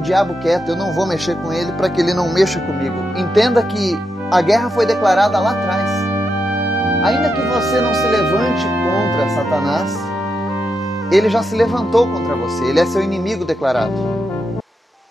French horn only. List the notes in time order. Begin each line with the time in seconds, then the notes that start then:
0.01 E4
0.55 E4
1.07 D4
2.10 D4
3.14 D4
4.17 D4
4.71 D4
5.22 D4
6.29 D4
7.33 G4
8.38 F4
9.44 D4
9.98 D4
11.02 D4
11.29 D#4
11.57 F4
13.75 G3
14.29 F3
14.55 A3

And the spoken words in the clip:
diabo quieto, eu não vou mexer com ele para que ele não mexa comigo. Entenda que a guerra foi declarada lá atrás. Ainda que você não se levante contra Satanás, ele já se levantou contra você, ele é seu inimigo declarado.